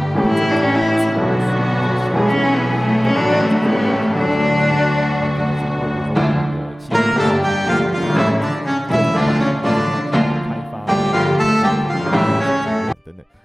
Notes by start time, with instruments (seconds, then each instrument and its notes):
Already playing: double bass G1, grand piano G1 G2 D3 A3 B3 G4, string section A3 B3 G4
0.15 double bass A1, grand piano A1 A2 E3 A3 C#4, string section A3 C#4 G4, cello A3
0.19 grand piano G4
0.26 cello E4
0.51 cello D4
0.63 cello C#4
0.75 cello E4
1.15 double bass B1, grand piano B1 B2 D3 F#3 B3 F#4, string section B3 D4 F#4
2.13 grand piano B1 B2 E3 G#3 B3, double bass B1, cello G#3, string section B3 E4 G#4
2.17 grand piano G#4
2.28 cello C#4
2.54 cello B3
2.79 cello A3
3.05 cello C#4
3.13 double bass A1, grand piano A1 A2 D3 F#3 A3 F#4, string section A3 D4 F#4
3.17 cello D4
3.42 cello A3
3.63 double bass A1, grand piano A1 A2 C#3 G3 A3, string section A3 C#4 G4, cello B3
3.67 grand piano E4
3.91 cello A3
4.14 double bass D2, grand piano D2 D3 F#3 A3 D4, string section D4 F#4, cello D4
6.15 grand piano D2 D3 F3 A3 E4, double bass D2, string section D4 E4 F4
6.91 double bass A1, grand piano A1 A2 D3 F3 A3 E4, cello A#3, string section D4 E4 F4, bandoneon A#4
7.16 grand piano G1 G2 D3 G3 A#3 G4, double bass G1, cello A3, string section A#3 D4 G4, bandoneon A4
7.43 cello G3, bandoneon G4
7.65 grand piano D2 D3 G3 A#3 G4, double bass D2, cello F3, string section A#3 D4 G4, bandoneon F4
7.91 double bass G1, cello F3, bandoneon F4
7.97 grand piano F#1
8.03 grand piano G1
8.10 grand piano G#1
8.15 double bass A1, grand piano A1 A2 C#3 E3 A3 E4, cello E3, string section A3 C#4 E4, bandoneon E4
8.40 cello D3, bandoneon D4
8.64 cello C#3, bandoneon C#4
8.89 double bass E1, grand piano E1 E2 C#3 E3 A3 E4, cello E3, string section A3 C#4 E4, bandoneon E4
9.14 grand piano D2 D3 F3 A3 F4, double bass D2, cello D3, string section A3 D4 F4, bandoneon D4
9.39 cello C#3, bandoneon C#4
9.63 grand piano A1 A2 D3 F3 A3 F4, double bass A1, cello D3, string section A3 D4 F4, bandoneon D4
10.13 double bass D2, grand piano D2 D3 F3 A#3 F4, string section A#3 D4 F4
10.87 double bass D2, grand piano D2 D3 F3 A#3 F4, cello G3, string section A#3 D4 F4, bandoneon G4
11.12 double bass G1, grand piano G1 G2 D3 G3 A#3 F4, cello F3, string section A#3 F4 G4, bandoneon F4
11.38 cello A3, bandoneon A4
11.62 double bass D2, grand piano D2 D3 G3 A#3 F4, cello G3, string section A#3 F4 G4, bandoneon G4
11.87 double bass G1, cello F3, bandoneon F4
11.95 grand piano F#1
12.00 grand piano G1
12.06 grand piano G#1
12.12 double bass A1, grand piano A1 A2 C#3 G3 A3 E4, cello E3, string section A3 C#4 G4, bandoneon E4
12.37 cello C#3, bandoneon C#4
12.62 cello A2, bandoneon A3
12.87 double bass E1, grand piano E1 E2 C#3 G3 A3 E4, cello G2, string section A3 C#4 G4